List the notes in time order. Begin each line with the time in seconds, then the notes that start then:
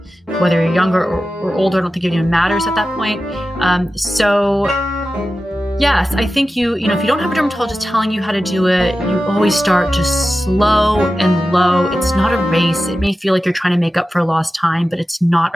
0.05 F2
0.27 A3 C4 D4 E4 G4
0.33 D4
0.64 A3 C4 E4 G4
0.78 A3
1.01 G#3
1.13 E2
1.49 B3 C4 D4 G#4
2.09 A3 C4 E4 G4
2.23 A1
2.48 E4
2.83 C4
2.95 A3 C4 E4 G4
3.19 D#2 D4
3.32 G#1 C4
3.55 A#3 C4 D#4 F#4
4.05 A#3 C4 D#4 G#4
4.29 muted upright bass stroke
4.42 C#2
4.64 C#4
5.02 C4
5.14 G3 G#3 C4 D#4 F4
5.37 G3, muted upright bass stroke
5.43 G3
5.51 C2
6.10 G3 A#3 D4 E4
6.24 E2
6.61 F2
6.83 G3 A3 C4 D4 E4
6.87 D4
7.19 G3 A3 C4 E4
7.56 A#3
7.69 F2 A3
8.41 G3 A3 C4 E4
8.65 muted upright bass stroke
8.77 A#1 A#3
8.99 F3 A3 A#3 C4 D4
9.36 F3 A3 A#3 C4 D4 D#4
9.51 D4
9.86 C#2 C#4
10.23 B3
10.58 F3 G#3 B3 C#4 D#4
10.94 F#2 F#3 G#3 A#3 C#4 F4
10.98 C#4
11.21 D#4
11.56 F4
11.70 C#4
11.90 F#3 A3 C4 D4 F#4, muted upright bass stroke
11.94 C4
12.02 D2
12.38 F#3 A3 C4 D4 D#4
12.74 F#3 A3 C4 D4 D#4
12.98 D2